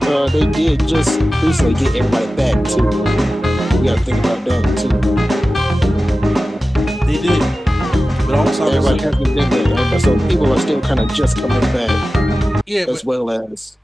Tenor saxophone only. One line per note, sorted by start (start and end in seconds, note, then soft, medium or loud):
0.94 1.02 G4 medium
1.32 1.67 G4 medium
3.06 3.14 G#4 medium
3.44 3.78 G#4 loud
5.17 5.25 G#4 medium
5.55 5.72 G4 loud
7.27 7.35 G4 medium
7.67 8.01 G#4 medium
9.39 9.47 G4 medium
9.77 9.94 G4 loud
11.50 11.57 G4 medium
11.88 12.05 G4 loud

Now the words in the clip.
Uh, they did just recently get everybody back too. You got to think about that too. They did, but also Everybody hasn't been there. Everybody, so people are still kind of just coming back yeah, as but, well as.